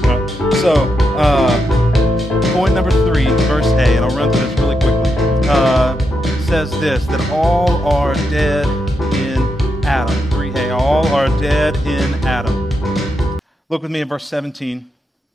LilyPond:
<<
  \new Staff \with { instrumentName = "Upright piano" } { \time 4/4 \key g \major \tempo 4 = 125 <g d' b'>8 r16 <g d' a'>8 r16 <g d' b'>16 r16 <g d' b'>8 r16 <g d' e'>8 r16 <g d' b'>16 r16 | <a e' c''>8 r16 <a e' c''>8 r16 <a e' c''>16 r16 <a e' a'>8 r16 <a e' c''>8 r16 <a e' c''>16 r16 | <a e' c''>8 r16 <a e' c''>8 r16 <a e' c''>16 r16 <a e' c''>8 r16 <a e' c''>8 r16 <a e' c''>16 r16 | <g d' b'>8 r16 <g d' b'>8 r16 <g d' b'>16 r16 <g d' b'>8 r16 <g d' g'>8 r16 <g d' b'>16 r16 |
<g d' b'>8 r16 <g d' b'>8 r16 <g d' a'>16 r16 <g d' b'>8 r16 <g d' b'>8 r16 <g d' b'>16 r16 | <g d' fis'>8 r16 <g d' b'>8 r16 <g d' b'>16 r16 <g d' b'>8 r16 <g d' b'>8 r16 <g d' b'>16 r16 | <g d' b'>8 r16 <g d' b'>8 r16 <g d' b'>16 r16 <g d' b'>8 r16 <g d' b'>8 r16 <g d' b'>16 r16 | }
  \new Staff \with { instrumentName = "Fingered electric bass" } { \clef bass \time 4/4 \key g \major g,,8 r16 g,,16 r8 b,,8. r16 g,,16 g,,16 a,,8 bes,,8 | a,,8 r16 a,,16 r8 c,8 a,,8 a,,8 b,,8 bes,,8 | a,,8 r16 a,,16 r8 c,8 a,,8 r16 a,,16 b,,8 aes,,16 r16 | g,,8 d,8 d,8 g,8 g,8 d,8 g,16 r16 a,,16 aes,,16 |
g,,8 d,8 d,8 g,8 g,8 d,8 g,16 r16 a,,16 aes,,16 | g,,8 d,8 d,8 g,8 g,8 d,8 g,16 r16 a,,16 aes,,16 | g,,8 d,8 d,8 g,8 g,16 d,16 r16 g,8 d,16 ees,8 | }
  \new DrumStaff \with { instrumentName = "Drums" } \drummode { \time 4/4 <hh bd>8 hh8 <hh sn>8 <hh bd>8 <hh bd>8 <hh bd sn>16 sn16 <hh sn>8 <hh bd sn>8 | <hh bd>8 hh8 <hh sn>8 <hh bd>8 <hh bd>8 <hh bd sn>16 sn16 <hh sn>8 <hh sn>8 | <hh bd>8 hh8 <hh sn>8 <hh bd>8 <hh bd>8 <hh bd sn>16 sn16 r16 sn16 sn16 sn16 | <hh bd>8 <hh bd>8 <hh sn>8 <hh bd>8 hh8 <hh bd>16 sn16 <hh sn>8 <hh bd sn>8 |
<hh bd>8 <hh bd>8 <hh sn>8 <hh bd>8 <hh bd>8 <hh bd>16 sn16 <hh sn>8 <hh bd sn>8 | <hh bd>8 <hh bd>8 <hh sn>8 <hh bd>8 hh8 <hh bd sn>8 <hh sn>8 <hh bd sn>8 | <hh bd>8 <hh bd>8 <hh sn>8 <hh bd>8 <hh bd>8 <hh bd>16 sn16 <hh sn>8 <hh bd>8 | }
>>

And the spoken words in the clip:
All right. So, uh, Point number three, verse A, and I'll run through this really quickly, uh, says this that all are dead in Adam. 3a, all are dead in Adam. Look with me in verse 17.